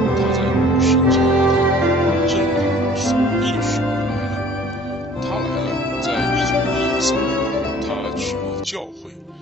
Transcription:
0.00 1.03 C5 medium
0.05 0.29 E1 medium
0.05 0.29 E2 medium
0.05 0.55 G3 loud
0.05 0.57 G4 medium
0.30 0.52 C4 medium
0.30 0.52 G4 medium
0.30 0.53 C5 medium
0.54 0.80 F1 medium
0.54 0.80 F2 medium
0.54 1.05 C4 loud
0.54 1.06 A4 medium
0.81 1.04 C4 medium
0.81 1.04 A4 medium
0.81 1.04 C5 medium
1.06 1.31 F1 medium
1.06 1.31 F2 medium
1.06 1.83 G4 loud
1.06 2.08 C5 medium
1.06 3.01 D5 medium
1.32 1.54 C4 medium
1.32 1.54 A4 medium
1.32 1.54 D5 medium
1.56 1.80 F1 medium
1.56 1.80 F2 medium
1.81 2.03 C4 medium
1.81 2.08 F4 loud
1.81 2.04 A4 medium
1.81 2.04 D5 medium
2.06 2.31 G1 medium
2.06 2.31 G2 medium
2.06 2.57 E4 loud
2.06 3.04 B4 medium
2.32 2.54 B3 medium
2.32 2.54 G4 medium
2.32 2.54 D5 medium
2.56 2.80 G1 medium
2.56 2.80 G2 medium
2.56 2.80 D4 medium
2.80 3.02 B3 medium
2.80 3.09 B3 medium
2.80 3.03 G4 medium
2.80 3.03 D5 medium
3.05 3.30 A1 medium
3.05 3.29 A2 medium
3.05 3.34 C4 medium
3.05 3.52 C5 medium
3.05 3.52 F5 medium
3.31 3.54 C4 soft
3.31 3.54 F4 soft
3.31 3.59 F4 medium
3.31 3.54 F5 soft
3.56 3.81 A1 medium
3.56 3.82 A2 medium
3.56 4.09 D4 medium
3.56 4.09 C5 medium
3.56 4.11 F5 medium
3.83 4.06 C4 soft
3.83 4.06 F4 soft
3.83 4.07 D5 soft
4.08 4.35 G1 soft
4.08 4.35 G2 soft
4.08 4.87 B3 medium
4.08 4.93 D5 medium
4.08 4.94 G5 soft
4.36 4.60 D4 soft
4.36 4.60 G4 soft
4.36 4.60 D5 soft
4.62 4.88 G1 soft
4.62 4.88 G2 soft
4.89 5.12 D4 soft
4.89 5.12 G4 soft
4.89 5.13 D5 soft
5.13 5.40 C2 soft
5.13 5.40 C3 soft
5.13 5.55 C4 medium
5.13 6.17 E4 medium
5.13 5.56 C5 medium
5.41 5.64 E4 soft
5.41 5.64 G4 soft
5.41 5.64 C5 soft
5.54 5.69 D4 medium
5.54 5.68 D5 medium
5.67 5.90 C2 soft
5.67 5.90 C3 medium
5.67 6.03 E4 medium
5.67 6.03 E5 medium
5.92 6.13 E4 soft
5.92 6.13 G4 soft
5.92 6.14 C5 medium
6.04 6.09 F4 medium
6.04 6.16 F5 medium
6.15 6.40 B1 medium
6.15 6.39 B2 medium
6.15 6.64 D4 medium
6.15 6.52 G4 medium
6.15 6.55 G5 medium
6.40 6.62 D4 soft
6.40 6.63 G4 soft
6.40 6.63 D5 medium
6.52 6.57 D4 medium
6.52 6.67 D5 medium
6.65 6.89 C2 medium
6.65 6.89 C3 medium
6.65 7.04 E4 medium
6.65 7.13 G4 medium
6.65 7.02 E5 medium
6.90 7.12 E4 soft
6.90 7.12 G4 medium
6.90 7.12 C5 medium
7.02 7.15 C4 medium
7.02 7.17 C5 medium
7.14 7.38 C#2 medium
7.14 7.38 C#3 medium
7.14 7.52 C#4 medium
7.14 7.64 E4 medium
7.14 7.52 C#5 medium
7.39 7.62 E4 soft
7.39 7.62 G4 soft
7.39 7.62 A4 soft
7.51 7.63 D4 medium
7.51 7.58 D5 medium
7.63 7.88 D2 medium
7.63 7.89 D3 soft
7.63 8.18 C4 medium
7.63 7.91 E4 medium
7.63 7.72 E5 medium
7.89 8.13 C4 soft
7.89 8.04 D4 medium
7.89 8.13 F4 soft
7.89 8.13 A4 soft
7.89 7.94 D5 medium
8.02 8.17 C4 soft
8.02 8.09 C5 medium
8.15 8.41 G1 soft
8.15 8.41 G2 soft
8.15 8.64 B3 soft
8.15 8.64 D4 soft
8.15 8.64 B4 soft
8.42 8.64 G3 soft
8.42 8.64 D4 soft
8.42 8.64 G4 soft

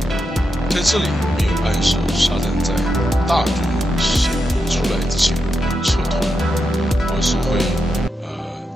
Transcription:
0.00 0.17 E1 medium
0.00 8.08 E3 medium
0.00 8.08 G3 medium
0.00 8.08 B3 medium
0.00 4.13 D4 medium
0.00 closed hi-hat medium
0.10 0.86 E4 medium
0.10 0.86 B4 medium
0.10 0.86 E5 loud
0.19 closed hi-hat medium
0.36 0.86 E1 loud
0.36 kick loud
0.36 closed hi-hat medium
0.53 closed hi-hat medium
0.71 snare loud
0.71 closed hi-hat medium
0.88 1.38 D2 loud
0.88 0.96 E4 medium
0.88 0.96 B4 medium
0.88 0.96 E5 loud
0.88 closed hi-hat medium
1.05 closed hi-hat medium
1.22 closed hi-hat medium
1.39 1.55 E1 loud
1.39 kick loud
1.39 closed hi-hat medium
1.48 1.56 E4 medium
1.48 1.56 B4 medium
1.48 1.56 E5 loud
1.57 2.42 E1 medium
1.57 closed hi-hat medium
1.74 closed hi-hat loud
1.91 closed hi-hat medium
2.09 snare loud
2.09 closed hi-hat medium
2.26 closed hi-hat medium
2.43 2.93 E1 medium
2.43 closed hi-hat medium
2.60 closed hi-hat medium
2.77 snare soft
2.77 closed hi-hat loud
2.86 3.62 E4 loud
2.86 3.62 B4 medium
2.86 3.62 E5 loud
2.95 4.14 B1 medium
2.95 closed hi-hat medium
3.12 kick loud
3.12 closed hi-hat loud
3.29 closed hi-hat medium
3.46 snare loud
3.46 closed hi-hat loud
3.64 closed hi-hat medium
3.81 closed hi-hat loud
3.98 4.11 E4 loud
3.98 4.11 B4 medium
3.98 4.11 E5 loud
3.98 closed hi-hat medium
4.15 4.31 E1 loud
4.15 8.08 G4 medium
4.15 kick loud
4.15 closed hi-hat loud
4.15 crash medium
4.24 4.32 E4 medium
4.24 4.32 B4 medium
4.24 4.32 E5 loud
4.33 5.17 E1 medium
4.33 closed hi-hat medium
4.50 kick medium
4.50 closed hi-hat loud
4.67 closed hi-hat medium
4.84 snare loud
4.84 closed hi-hat loud
5.02 closed hi-hat medium
5.19 5.69 E1 loud
5.19 closed hi-hat medium
5.36 closed hi-hat medium
5.53 closed hi-hat medium
5.62 6.38 E4 medium
5.62 6.38 B4 medium
5.62 6.38 E5 loud
5.71 closed hi-hat medium
5.88 6.38 E1 loud
5.88 kick loud
5.88 closed hi-hat loud
6.05 closed hi-hat medium
6.22 snare loud
6.22 closed hi-hat medium
6.39 6.90 D2 loud
6.39 6.48 E4 medium
6.39 6.48 B4 medium
6.39 6.48 E5 loud
6.39 closed hi-hat medium
6.57 closed hi-hat medium
6.74 closed hi-hat medium
6.91 7.07 E1 medium
6.91 kick loud
6.91 closed hi-hat medium
7.00 7.08 E4 medium
7.00 7.08 B4 medium
7.00 7.08 E5 loud
7.08 7.93 E1 medium
7.08 closed hi-hat medium
7.26 closed hi-hat medium
7.43 closed hi-hat medium
7.60 snare loud
7.60 closed hi-hat medium
7.77 closed hi-hat medium
7.95 8.08 E1 loud
7.95 closed hi-hat medium

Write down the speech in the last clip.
在这里没有暗示撒旦在大罪人显明出来之前会撤退，或是会呃